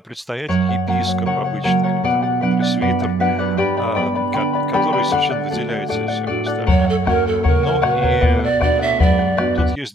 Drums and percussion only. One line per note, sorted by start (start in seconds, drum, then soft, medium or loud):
6.68 bombo low medium
7.07 bombo rim soft
7.07 bombo low soft
7.45 bombo low medium
7.83 bombo rim medium
8.04 bombo low soft
8.22 bombo low medium
8.62 bombo rim soft
8.62 bombo low soft
9.00 bombo low medium
9.38 bombo rim medium
9.58 bombo low soft